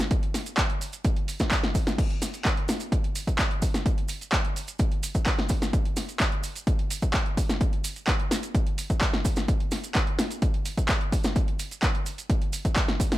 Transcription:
0.11 kick, closed hi-hat, maracas
0.23 closed hi-hat
0.34 snare, open hi-hat, maracas
0.46 closed hi-hat, maracas
0.57 kick, clap, closed hi-hat, maracas
0.70 closed hi-hat
0.81 open hi-hat, maracas
0.93 closed hi-hat, maracas
1.05 kick, closed hi-hat, maracas
1.17 closed hi-hat
1.28 open hi-hat, maracas
1.39 kick, snare, closed hi-hat, maracas
1.51 kick, clap, closed hi-hat, maracas
1.64 snare, closed hi-hat
1.75 kick, open hi-hat, maracas
1.87 snare, closed hi-hat, maracas
1.98 kick, closed hi-hat, crash, maracas
2.10 closed hi-hat
2.22 snare, open hi-hat, maracas
2.34 closed hi-hat, maracas
2.45 kick, clap, closed hi-hat, maracas
2.57 closed hi-hat
2.68 snare, open hi-hat, maracas
2.80 closed hi-hat, maracas
2.92 kick, closed hi-hat, maracas
3.04 closed hi-hat
3.15 open hi-hat, maracas
3.27 kick, closed hi-hat, maracas
3.38 kick, clap, closed hi-hat, maracas
3.51 closed hi-hat
3.62 kick, open hi-hat, maracas
3.74 snare, closed hi-hat, maracas
3.86 kick, closed hi-hat, maracas
3.98 closed hi-hat
4.08 open hi-hat, maracas
4.21 closed hi-hat, maracas
4.32 kick, clap, closed hi-hat, maracas
4.45 closed hi-hat
4.56 open hi-hat, maracas
4.68 closed hi-hat, maracas
4.79 kick, closed hi-hat, maracas
4.92 closed hi-hat
5.03 open hi-hat, maracas
5.15 kick, closed hi-hat, maracas
5.26 kick, clap, closed hi-hat, maracas
5.39 snare, closed hi-hat
5.49 kick, open hi-hat, maracas
5.62 snare, closed hi-hat, maracas
5.73 kick, closed hi-hat, maracas
5.85 closed hi-hat
5.96 snare, open hi-hat, maracas
6.09 closed hi-hat, maracas
6.19 kick, clap, closed hi-hat, maracas
6.32 closed hi-hat
6.43 open hi-hat, maracas
6.56 closed hi-hat, maracas
6.67 kick, closed hi-hat, maracas
6.79 closed hi-hat
6.90 open hi-hat, maracas
7.02 kick, closed hi-hat, maracas
7.14 kick, clap, closed hi-hat, maracas
7.26 closed hi-hat
7.37 kick, open hi-hat, maracas
7.49 snare, closed hi-hat, maracas
7.61 kick, closed hi-hat, maracas
7.73 closed hi-hat
7.84 open hi-hat, maracas
7.96 closed hi-hat, maracas
8.07 kick, clap, closed hi-hat, maracas
8.20 closed hi-hat
8.31 snare, open hi-hat, maracas
8.43 closed hi-hat, maracas
8.55 kick, closed hi-hat, maracas
8.67 closed hi-hat
8.78 open hi-hat, maracas
8.90 kick, closed hi-hat, maracas
9.01 kick, clap, closed hi-hat, maracas
9.13 snare, closed hi-hat
9.25 kick, open hi-hat, maracas
9.36 snare, closed hi-hat, maracas
9.48 kick, closed hi-hat, maracas
9.60 closed hi-hat
9.71 snare, open hi-hat, maracas
9.84 closed hi-hat, maracas
9.95 kick, clap, closed hi-hat, maracas
10.07 closed hi-hat
10.19 snare, open hi-hat, maracas
10.31 closed hi-hat, maracas
10.42 kick, closed hi-hat, maracas
10.54 closed hi-hat
10.65 open hi-hat, maracas
10.77 kick, closed hi-hat, maracas
10.88 kick, clap, closed hi-hat, maracas
11.01 closed hi-hat
11.12 kick, open hi-hat, maracas
11.24 snare, closed hi-hat, maracas
11.36 kick, closed hi-hat, maracas
11.48 closed hi-hat
11.59 open hi-hat, maracas
11.71 closed hi-hat, maracas
11.82 kick, clap, closed hi-hat, maracas
11.95 closed hi-hat
12.06 open hi-hat, maracas
12.18 closed hi-hat, maracas
12.30 kick, closed hi-hat, maracas
12.42 closed hi-hat
12.53 open hi-hat, maracas
12.65 kick, closed hi-hat, maracas
12.76 kick, clap, closed hi-hat, maracas
12.88 snare, closed hi-hat
13.00 kick, open hi-hat, maracas
13.12 snare, closed hi-hat, maracas

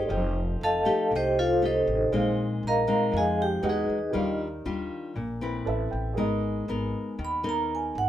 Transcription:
Already playing: A3 D#4 G4 A#4 C5 D#5 G6
0.05 F3 A4 C5 D#5
0.10 F1 G5
0.61 F1 A4 D#5 F5 A5
0.85 A3 D#4 G4
1.11 C2 C3
1.16 G4 C5 D#5 G5
1.39 F4 A4 C5 F5
1.62 A3 D#4 G4 A4 C5
1.66 D#5
1.87 A1
2.10 A#1 A#2 G#3 C4 D#4 G#4 C5
2.14 D#5 F5
2.63 A#1
2.67 A#4 D#5 F5 A#5
2.87 G#3 C4 D#4
3.11 F2 F3
3.17 G#4 D#5 F5 G#5
3.42 G4 G5
3.62 E2 G#3 D#4 F#4 G#4 B4 D#5 F#5
3.69 D#4 G#4 B4 D#5
3.90 E2
4.09 D#3 G3 G4 A#4
4.14 D#2 D4 F4 D5 F5
4.66 D#2 G3 D4 F4
5.16 A#1 A#2
5.41 C4 E4 B4
5.65 A1 A4 B4 E5 A5
5.91 A1 G5
6.13 G#3 B3 G#4 A#4
6.18 G#1 D#4 A#4 D#5
6.68 G#1 B3 D#4 A#4
7.18 D#2 D#3
7.25 B5
7.43 B3 D#4 A#4
7.49 A#5
7.75 G#5
7.95 G#1 F#5

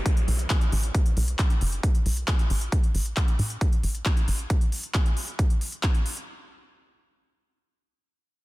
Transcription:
Already playing: downlifter
0.06 kick, closed hi-hat
0.17 closed hi-hat
0.28 B1, open hi-hat
0.39 closed hi-hat
0.50 kick, clap, closed hi-hat
0.61 closed hi-hat
0.72 A1, open hi-hat
0.83 closed hi-hat
0.95 kick, closed hi-hat
1.06 closed hi-hat
1.17 B1, open hi-hat
1.28 closed hi-hat
1.39 kick, clap, closed hi-hat
1.50 closed hi-hat
1.61 F#1, open hi-hat
1.72 closed hi-hat
1.83 kick, closed hi-hat
1.95 closed hi-hat
2.06 B1, open hi-hat
2.17 closed hi-hat
2.28 kick, clap, closed hi-hat
2.39 closed hi-hat
2.50 A1, open hi-hat
2.61 closed hi-hat
2.72 kick, closed hi-hat
2.84 closed hi-hat
2.95 A1, open hi-hat
3.06 closed hi-hat
3.17 kick, clap, closed hi-hat
3.28 closed hi-hat
3.39 A2, open hi-hat
3.50 closed hi-hat
3.61 kick, closed hi-hat
3.72 closed hi-hat
3.83 A1, open hi-hat
3.95 closed hi-hat
4.06 kick, clap, closed hi-hat
4.17 closed hi-hat
4.28 A1, open hi-hat
4.39 closed hi-hat
4.50 kick, closed hi-hat
4.61 closed hi-hat
4.72 open hi-hat
4.83 closed hi-hat
4.94 kick, clap, closed hi-hat
5.06 closed hi-hat
5.17 open hi-hat
5.28 closed hi-hat
5.39 kick, closed hi-hat
5.50 closed hi-hat
5.61 open hi-hat
5.72 closed hi-hat
5.83 kick, clap, closed hi-hat
5.95 closed hi-hat
6.06 open hi-hat
6.17 closed hi-hat

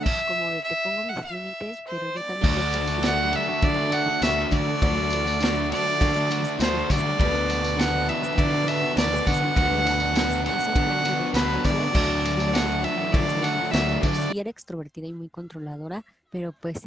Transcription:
0.03 E5, kick, crash
0.63 E5
1.09 F#5
1.23 E5
1.87 C5
2.15 G3 A3 D5
2.20 B3 C4
2.24 D4 E4
2.31 F4 G4
2.36 A4 B4
2.41 D2 D3 A3 D4 F#4 A4 C5 D5, kick, crash
2.45 A4
2.58 A3 D4 F#4, tambourine
2.73 A3 D4 F#4 A4, ride, tambourine
2.87 A3 D4 F#4, tambourine
3.03 D3 A3 D4 F#4 A4, snare, ride, tambourine
3.07 F#5
3.16 F#4 A4
3.32 D3 A3 D4 F#4 E5, ride, tambourine
3.47 A3 D4 F#4
3.62 D3 D5, kick, ride
3.76 A3 D4 F#4 A4
3.91 D3 A3 D4 F#4 A4 F#5, ride, tambourine
4.06 A3 D4 F#4
4.22 D2 D3 A3 D4 F#4 A4 E5, snare, ride, tambourine
4.38 snare, tambourine
4.51 D3 A3 D4 D5, kick, ride, tambourine
4.55 F#4
4.66 A3 D4 F#4 A4
4.81 D2 D3 A3 D4 F#4 A4 D5, kick, ride
4.97 A3 D4 F#4, tambourine
5.10 A3 F#4 A4, ride, tambourine
5.25 A3 D4 F#4, tambourine
5.40 D3 A3 D4 F#4 A4, snare, ride, tambourine
5.56 D4 F#4 A4
5.70 D3 A3 D4 F#4 D5, ride, tambourine
5.85 A3 D4 F#4 A4
6.01 D3, kick, ride
6.14 A3 D4 F#4
6.29 D3 A3 D4 F#4 A4, ride, tambourine
6.44 A3 D4 F#4
6.58 D2 D3 A3 D4 F#4 A4 C5, snare, ride, tambourine
6.77 snare
6.89 D3 A3 D4 F#4 A4 D5, kick, ride, tambourine
7.04 A3 D4 F#4 A4
7.18 D2 D3 B3 D4 F#4 B4 D5, kick, ride
7.34 B3 D4 F#4, tambourine
7.47 B3 B4, ride, tambourine
7.62 B3 D4 F#4, tambourine
7.77 D3 B3 D4 F#4 B4 F#5, snare, ride, tambourine
7.92 D4 F#4 B4
8.07 D3 B3 D4 F#4 E5, ride, tambourine
8.21 D4 F#4 B4
8.25 B3
8.38 D3 D5, kick, ride
8.50 D4 F#4 B4
8.55 B3
8.67 D3 B3 D4 F#4 B4 E5, ride, tambourine
8.81 B3 D4 F#4
8.96 D2 D3 B3 D4 F#4 B4 D5, snare, ride, tambourine
9.14 tambourine
9.26 D3 B3 D4 F#4 B4 F#5, kick, ride, tambourine
9.40 B3 D4 F#4 B4
9.55 D2 D3 B3 D4 F#4 B4, kick, ride, tambourine
9.70 B3 D4 F#4, tambourine
9.86 B3 B4, ride, tambourine
10.00 B3 D4 F#4, tambourine
10.14 D3 B3 D4 F#4 B4, snare, ride, tambourine
10.31 D4 F#4 B4, tambourine
10.44 D3 B3 D4 F#4 F#5, ride, tambourine
10.58 B3 D4 F#4 B4
10.75 D3, kick, ride
10.89 B3 D4 F#4 B4
11.03 D3 B3 D4 F#4 B4, ride, tambourine
11.19 B3 D4 F#4
11.32 D2 D3 B3 D4 F#4 B4, ride, tambourine
11.36 snare
11.50 snare, tambourine
11.63 D3 B3 D4 F#4 D5, kick, ride, tambourine
11.68 B4
11.78 B3 D4 F#4 B4, tambourine
11.93 D2 D3 F#3 A3 D4 F#4 A4 D5, kick, crash
12.07 A3 D4 F#4, tambourine
12.25 D4, ride, tambourine
12.37 A3 D4 F#4, tambourine
12.53 D3 F#3 A3 D4 F#4 D5 F#5, snare, ride, tambourine
12.67 D4 F#4 D5
12.83 F#3 A3 D4 F#4 E5, ride, tambourine
12.97 A3 D4 F#4 D5
13.12 D3 D5, kick, ride
13.26 A3 D4 F#4 D5
13.42 F#3 A3 D4 F#4 F#5, ride, tambourine
13.56 A3 D4 F#4
13.71 D2 D3 F#3 A3 D4 F#4 D5 E5, snare, ride, tambourine
13.89 snare, tambourine
14.01 D3 F#3 A3 D4 F#4 D5, kick, ride, tambourine
14.17 A3 D4 F#4 D5

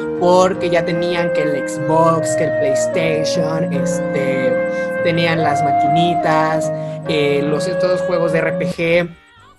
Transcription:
Already playing: D#2 A#3 D#4 A#4
0.17 A#2
0.55 F2 C5
0.94 G#3
1.35 D#4
1.75 C3
2.14 A#2 D#5
2.53 A#3
2.93 C#4 C#5
3.34 F3
3.73 D#2 C5
4.14 G3
4.56 C#4
4.98 A#2
5.40 G#2 F5
5.84 G#3
6.14 F5
6.21 C4 D#5
6.63 D#3
7.04 F2 C#5
7.46 G#3
7.87 C#4
8.29 F3

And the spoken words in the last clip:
porque ya tenían que el Xbox, que el PlayStation, este, tenían las maquinitas, eh, los, estos juegos de RPG,